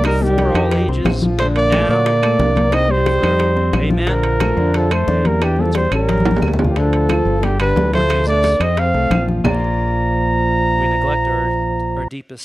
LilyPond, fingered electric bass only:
\new Staff \with { instrumentName = "Fingered electric bass" } { \clef bass \time 4/4 \key bes \major \tempo 4 = 179 c,4. f,4 c,8 bes,,4~ | bes,,4. bes,4. c,4~ | c,4. f,4. bes,,4~ | bes,,4. f,4. e,4~ |
e,4. a,,4. d,4~ | d,4. g,,4. d,4~ | d,4. f,4 c,8 bes,,4 | bes,,1~ |
bes,,1 | }